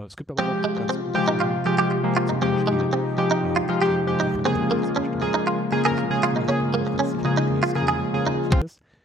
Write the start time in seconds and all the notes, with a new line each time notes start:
0.38 C3 F3 G#3 C4 F4 G4
0.64 G#3
0.77 muted clean electric guitar stroke
0.89 C4
1.15 F3 G#3 G4, muted clean electric guitar stroke
1.28 D#4
1.40 F4
1.66 F3 G#3 G4, muted clean electric guitar stroke
1.78 F3 G#3 G4
1.91 muted clean electric guitar stroke
2.04 F3 G#3 A#3
2.17 F4
2.29 D#4
2.42 F3 G#3 C4 D#4 G4
2.67 G#3
2.80 muted clean electric guitar stroke
2.93 C4
3.18 F3 G#3 G4, muted clean electric guitar stroke
3.31 D#4
3.56 F4
3.69 F3 G#3 F4, muted clean electric guitar stroke
3.81 F3 G#3 G4
4.07 F3 G#3 G4
4.20 D#4
4.45 C#3 F3 A#3 C4 F4 G#4
4.71 A#3
4.83 muted clean electric guitar stroke
4.96 C#4
5.21 C#3 A#3 G#4, muted clean electric guitar stroke
5.34 D#4
5.47 F4
5.72 C#3 A#3 G#4, muted clean electric guitar stroke
5.85 C#3 A#3 G#4 A#4
5.98 muted clean electric guitar stroke
6.10 C#3 A#3 G#4
6.23 F4
6.36 D#4
6.48 C#3 A#3 C#4 G#4
6.74 A#3
6.87 muted clean electric guitar stroke
6.99 C#4
7.25 C#3 A#3 G#4, muted clean electric guitar stroke
7.37 D#4
7.63 F4
7.76 C#3 A#3 G#4, muted clean electric guitar stroke
7.88 C#3 A#3 G#4
8.14 C#3 A#3 G#4
8.27 D#4
8.52 C#3 C4 F4, kick